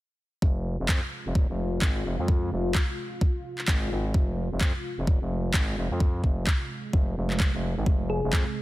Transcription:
0.42 fm bass F1, analog synth pad C3 G#3 F4, kick
0.79 fm bass F1
0.89 fm bass F2, kick, clap
1.26 fm bass F1
1.35 kick
1.49 fm bass F1
1.82 fm bass G#1, kick, clap
2.05 fm bass F1
2.19 fm bass F2
2.28 kick
2.52 fm bass F1
2.75 kick, clap
3.21 kick
3.58 clap
3.68 fm bass G#1, kick, clap
3.91 fm bass G#1
4.14 kick
4.51 fm bass F1
4.61 fm bass F2, kick, clap
4.98 fm bass F1
5.07 kick
5.21 fm bass F1
5.54 fm bass G#1, kick, clap
5.77 fm bass F1
5.91 fm bass F2
6.00 kick
6.24 fm bass F1, kick
6.47 kick, clap
6.93 fm bass F1, kick
7.17 fm bass F1
7.30 clap
7.40 kick, clap
7.53 fm bass F1
7.77 fm bass G#1
7.86 analog synth pad C4, kick
8.10 synth pluck G#4
8.23 fm bass F1
8.33 kick, clap

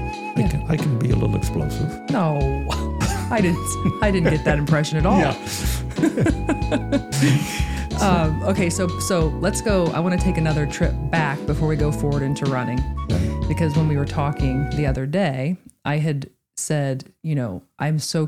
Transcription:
Already playing: french horn section D3 B3 E4 G#4, reed electric piano G#3 D4 E4 F#4 B4, flute G#5
0.13 closed hi-hat
0.46 fingered electric bass G#1, kick, closed hi-hat
0.78 reed electric piano G#3 D4 E4 F#4 B4, snare, clap, closed hi-hat
0.87 reed electric piano C#5
1.11 fingered electric bass G#1, flute G#5, kick, closed hi-hat
1.42 fingered electric bass A1, french horn section C#3 A3 E4, reed electric piano A3 C#4 E4 G#4 B4, kick, closed hi-hat
1.60 flute F#5
1.76 closed hi-hat
1.92 muted fingered electric bass stroke
2.08 flute G#5, snare, clap, closed hi-hat
2.41 fingered electric bass C#2, kick, closed hi-hat
2.71 fingered electric bass D2, french horn section D3 F#4 C#5, reed electric piano A3 D4 E4 F#4 C#5, flute B5, closed hi-hat
2.91 flute A5
3.05 fingered electric bass F#2, kick, closed hi-hat
3.36 fingered electric bass F#1, french horn section E3 A#3, reed electric piano G#3 C#4 E4 F#4 A#4, flute A#5, clap, closed hi-hat
3.40 snare
3.56 flute C#6
3.71 closed hi-hat
4.01 fingered electric bass B1, french horn section D#3 A3 B3, reed electric piano A3 C#4 D#4 F#4 B4, flute B5, kick, closed hi-hat
4.21 flute A5
4.35 closed hi-hat
4.51 muted fingered electric bass stroke, kick
4.68 flute G#5, snare, clap, closed hi-hat
4.98 fingered electric bass B1, french horn section D3 B3 E4 G#4, reed electric piano G#3 D4 E4 F#4 B4, kick, crash
5.31 closed hi-hat
5.64 fingered electric bass B1, kick, closed hi-hat
5.95 reed electric piano G3 D4 E4 F#4 B4, snare, clap, closed hi-hat
6.02 reed electric piano G#3
6.29 fingered electric bass G#1, flute G#5, kick, closed hi-hat
6.61 fingered electric bass A1, french horn section C#3 A3, reed electric piano A3 C#4 E4 G#4 B4, kick, closed hi-hat
6.81 flute F#5
6.93 closed hi-hat
7.11 muted fingered electric bass stroke
7.27 flute G#5, snare, clap, closed hi-hat
7.59 fingered electric bass C#2, kick, closed hi-hat
7.90 fingered electric bass D2, french horn section D3 A3 F#4 C#5, reed electric piano A3 D4 E4 F#4 C#5, flute B5, closed hi-hat
8.10 flute A5
8.24 fingered electric bass F#2, kick, closed hi-hat
8.55 fingered electric bass F#1, french horn section E3 A#3 F#4, reed electric piano G#3 C#4 E4 F#4 A#4, flute A#5, snare, clap, closed hi-hat
8.75 flute C#6
8.89 closed hi-hat
9.19 fingered electric bass B1, french horn section D#3 A3 B3, reed electric piano A3 C#4 D#4 F#4 B4, kick, closed hi-hat
9.25 flute A5
9.41 flute A5
9.53 closed hi-hat
9.69 muted fingered electric bass stroke, kick
9.86 flute G#5, snare, clap, closed hi-hat
10.17 fingered electric bass B1, french horn section D3 E3 B3 E4, reed electric piano G#3 D4 E4 F#4 B4, kick, closed hi-hat
10.37 snare
10.50 closed hi-hat
10.69 snare
10.83 fingered electric bass B1, kick, closed hi-hat
11.14 reed electric piano G3 D4 E4 F#4 B4, snare, clap, closed hi-hat
11.21 reed electric piano G#3
11.48 fingered electric bass G#1, flute E5, kick, open hi-hat
11.79 fingered electric bass A1, french horn section C#3, reed electric piano G#3 A3 C#4 E4 A4, flute G#5, kick, closed hi-hat
11.88 reed electric piano B4
11.99 flute B5
12.12 flute A5, closed hi-hat
12.30 muted fingered electric bass stroke
12.45 flute A5, snare, clap, closed hi-hat
12.77 fingered electric bass C#2, kick, closed hi-hat
12.97 flute C#6
13.09 fingered electric bass D2, french horn section D3 F#4 C#5, reed electric piano A3 D4 E4 F#4 C#5, closed hi-hat
13.30 flute B5
13.42 fingered electric bass F#2, flute A#5, kick, closed hi-hat
13.74 fingered electric bass F#1, french horn section E3 A#3 C#4, reed electric piano G#3 C#4 E4 F#4 A4, snare, clap, closed hi-hat
13.83 reed electric piano A#4
13.95 flute G#5
14.07 flute F#5, closed hi-hat
14.39 fingered electric bass B1, french horn section D#3 A3 B3 F#4, reed electric piano A3 C#4 D4 F#4 B4, kick, closed hi-hat
14.47 reed electric piano D#4
14.71 closed hi-hat
14.88 muted fingered electric bass stroke, kick

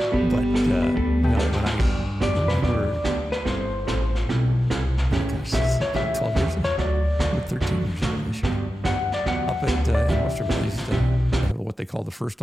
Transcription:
Already playing: honky-tonk piano F#3 A3 D4 E4, fiddle D4, electric slide guitar D5
0.12 upright bass G1, hollow-body jazz guitar G3 B3 D4 A4, fiddle G3, electric slide guitar B3 G4, brush sweep, kick
0.54 hollow-body jazz guitar G3 B3 D4 A4, snare, hi-hat pedal
0.83 pedal steel guitar B4
0.96 upright bass D2, hollow-body jazz guitar G3 B3 D4 A4, brush sweep, kick
1.23 honky-tonk piano A3 B3 D4 G4
1.36 hollow-body jazz guitar G3 B3 D4 A4, pedal steel guitar G4, snare, hi-hat pedal
1.52 snare
1.66 snare
1.79 upright bass G2, hollow-body jazz guitar D3 F#3 B3 D4 G4, brush sweep, kick, snare, crash
2.20 upright bass F2, hollow-body jazz guitar D3 F#3 B3 D4 G4, electric slide guitar D5, kick, snare, hi-hat pedal
2.35 snare
2.48 electric slide guitar B4, snare
2.62 upright bass E2, hollow-body jazz guitar D3 F#3 B3 D4 G4, electric slide guitar D5, brush sweep, kick, snare
3.04 upright bass D2, hollow-body jazz guitar D3 F#3 B3 D4 G4, kick, snare, hi-hat pedal
3.32 electric slide guitar B4, snare
3.45 upright bass G1, hollow-body jazz guitar G3 C4 E4 A4, electric slide guitar C5, brush sweep, kick, snare
3.87 upright bass A1, hollow-body jazz guitar G3 C4 E4 A4, kick, snare, hi-hat pedal
4.15 snare
4.29 upright bass B1, hollow-body jazz guitar G3 C4 E4 A4, brush sweep, kick, snare
4.70 upright bass C2, hollow-body jazz guitar G3 C4 E4 A4, kick, snare, hi-hat pedal
4.98 snare
5.12 upright bass A1, hollow-body jazz guitar C#3 E3 A3 C#4 G4, brush sweep, kick, snare
5.52 upright bass B1, hollow-body jazz guitar C#3 E3 A3 C#4 G4, electric slide guitar E5, kick, snare, hi-hat pedal
5.80 electric slide guitar C#5, muted upright bass stroke, snare
5.94 upright bass C#2, hollow-body jazz guitar C#3 E3 A3 C#4 G4, electric slide guitar E5, brush sweep, kick, snare
6.35 upright bass E2, hollow-body jazz guitar C#3 E3 A3 C#4 G4, kick, snare, hi-hat pedal
6.64 electric slide guitar C#5, snare
6.78 upright bass D2, hollow-body jazz guitar D3 F#3 A3 D4 F#4, electric slide guitar D5, brush sweep, kick, snare
7.19 upright bass E2, hollow-body jazz guitar D3 F#3 A3 D4 F#4, kick, snare, hi-hat pedal
7.47 muted upright bass stroke
7.60 upright bass F#2, hollow-body jazz guitar D3 F#3 A3 D4 F#4, brush sweep, kick, snare
7.88 muted upright bass stroke
8.02 upright bass A2, hollow-body jazz guitar D3 F#3 A3 D4 F#4, kick, snare, hi-hat pedal
8.43 upright bass G2, hollow-body jazz guitar D3 F#3 B3 D4 G4, brush sweep, kick, snare
8.84 upright bass F#2, hollow-body jazz guitar D3 F#3 B3 D4 G4, electric slide guitar F#5, kick, snare, hi-hat pedal
9.12 electric slide guitar D5, snare
9.26 upright bass E2, hollow-body jazz guitar D3 F#3 B3 D4 G4, electric slide guitar F#5, brush sweep, kick, snare
9.67 upright bass D2, hollow-body jazz guitar D3 F#3 B3 D4 G4, kick, snare, hi-hat pedal
9.95 electric slide guitar D5
10.08 upright bass C2, hollow-body jazz guitar C3 E3 D4 G4, electric slide guitar E5, brush sweep, kick, snare
10.36 muted upright bass stroke
10.49 upright bass A1, hollow-body jazz guitar C3 E3 D4 G4, kick, snare, hi-hat pedal
10.77 snare
10.91 upright bass B1, hollow-body jazz guitar C3 E3 D4 G4, brush sweep, kick, snare
11.32 upright bass C2, hollow-body jazz guitar C3 E3 D4 G4, kick, snare, hi-hat pedal

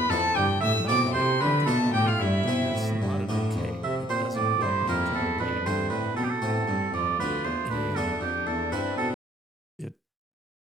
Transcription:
Already playing: oboe B4, violin B5
0.10 cello F2, harpsichord F2 B3 E4, oboe A4, violin A5
0.35 harpsichord G2, cello G2, oboe G4, violin G5
0.61 harpsichord A2, cello A2, oboe E5, violin E6
0.88 harpsichord B2 A3 C4 E4, cello B2, oboe D5, violin D6
1.14 harpsichord C3, cello C3, oboe C5, violin C6
1.41 cello D3, harpsichord D3, oboe B4, violin B5
1.66 cello B2, harpsichord B2 A3 D4 F4, oboe A4, violin A5
1.93 cello A2, harpsichord A2, oboe G4, violin G5
2.07 oboe F4, violin F5
2.20 cello G2, harpsichord G2, oboe E4, violin E5
2.47 cello B2, harpsichord B2 C4 E4
2.75 cello A2, harpsichord A2
3.02 cello G2, harpsichord G2
3.29 harpsichord A2 B3 D4, cello A2
3.56 cello F2, harpsichord F2
3.82 cello C3, harpsichord C3, oboe E5
4.09 harpsichord A#2 A#3 C4, cello A#2, oboe C5
4.35 harpsichord A2, cello A2, oboe D5
4.61 harpsichord G2, cello G2, violin E4, oboe C5
4.88 cello F2, harpsichord F2 A#3 C4, oboe A#4
5.13 cello E2, harpsichord E2, oboe A4
5.39 harpsichord F2, cello F2, violin D4, oboe B4
5.65 cello G2, harpsichord G2 A3 C4, oboe C5
5.90 harpsichord A2, cello A2, oboe B4
6.16 cello B2, harpsichord B2, violin C4, oboe A4
6.23 oboe G4
6.30 oboe A4
6.42 cello A2, harpsichord A2 A3 C4, violin B3
6.67 cello G2, harpsichord G2, violin C4
6.93 cello F2, harpsichord F2, violin F4, oboe D5
7.19 cello D2, harpsichord D2 B3 D4, oboe B4
7.44 harpsichord E2, cello E2, oboe C5
7.70 cello D2, harpsichord D2, violin D4, oboe B4
7.95 cello E2, harpsichord E2 B3 D4, oboe A4
8.21 harpsichord F2, cello F2, oboe G4
8.47 cello E2, harpsichord E2, oboe A4
8.72 harpsichord G2 C4 E4, cello G2, oboe B4
8.97 cello B2, harpsichord B2, oboe A4

